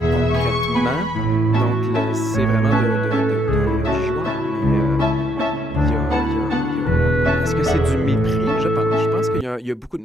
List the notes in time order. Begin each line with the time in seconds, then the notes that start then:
Already playing: E1 E2 E3 B3 G#4 B4 E5
0.12 B4
0.32 B3 G#4 G#5 C#6
0.53 B3
0.76 B3 B4 G#5 B5
0.95 B3
1.15 A1 A2 E4
1.34 C#4
1.53 C#4 F#4 A4 E5 A5
1.75 A3
1.94 C#4 E4 E5 A5
2.14 A3
2.33 A1 A2 C#5
2.52 C#4
2.71 C#4 A4 B4 E5 A5
2.91 A3
3.10 C#4 A4 E5 A5
3.30 A3
3.48 C#2 C#3 G#4
3.66 E4 A4
3.85 C#4 F#4 E5 A5
4.06 A3
4.25 C#4 E4 A4 E5 A5
4.44 C#4
4.61 C#2 C#3
4.80 A4
4.99 C#4 E5 A5
5.18 A3
5.38 C#4 A4 E5 A5
5.56 C#4
5.73 D2 D3 D4
5.92 F#4
6.11 B3 E4 A4 F#5 A5
6.31 B3
6.50 B3 D4 F#4 F#5 A5
6.69 B3
6.86 E1 E2 E3 B4
7.05 A4
7.25 C#4 C#5 E5 A5
7.46 E4 A4
7.65 E1 E2 E3 D4 G#4 E5 F#5
7.86 F#4 B4
8.05 A1 A2 A4
8.26 E4
8.47 C#4 A4 E5 A5
8.69 C#4
8.90 C#4 E4 E5 A5
9.13 C#4
9.32 A1 A2